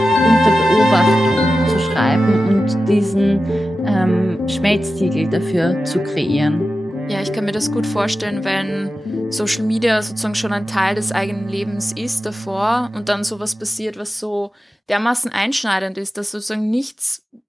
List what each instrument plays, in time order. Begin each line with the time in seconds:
Already playing: felt piano G4, viola C5, flute A5
0.16 cello E2, felt piano C4, glockenspiel G6
0.47 felt piano G4
0.77 cello A2, felt piano C4, frame drum
1.07 felt piano G4, frame drum
1.37 cello E2, felt piano C4, glockenspiel F#6
1.67 felt piano A4, frame drum
1.91 viola G#4
1.97 cello A2, felt piano C4, viola A4
2.27 felt piano A4
2.57 cello A2, felt piano C4
2.88 felt piano G4
3.18 cello E2, felt piano C4
3.49 felt piano A4
3.78 cello A2, felt piano C4
4.08 felt piano A4
4.39 cello E2, felt piano C4
4.70 felt piano G4
5.00 cello A2, felt piano C4
5.32 felt piano G4
5.62 cello D3, felt piano C4
5.95 felt piano G4
6.27 cello A2, felt piano D4
6.60 felt piano G4
6.92 cello D3, felt piano C4
7.26 felt piano G4
7.60 cello A2, felt piano D4
7.96 felt piano A4
8.30 cello D3, felt piano C4
8.68 felt piano A4
9.05 cello A2, felt piano A3
9.09 felt piano C4 E4
9.17 felt piano A4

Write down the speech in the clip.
unter Beobachtung zu schreiben und diesen ähm, Schmelztiegel dafür zu kreieren. Ja, ich kann mir das gut vorstellen, wenn Social Media sozusagen schon ein Teil des eigenen Lebens ist davor und dann sowas passiert, was so dermaßen einschneidend ist, dass sozusagen nichts